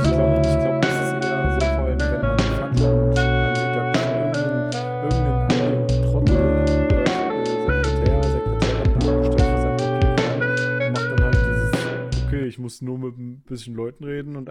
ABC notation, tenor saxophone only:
X:1
M:4/4
L:1/16
Q:"Swing 16ths" 1/4=77
K:Bm
V:1 name="Tenor saxophone"
E4 F2 F2 E2 D C3 z2 | F4 E2 D2 B,6 z2 | D4 F A2 B A6 z2 | F2 G2 A B2 c B6 z2 |]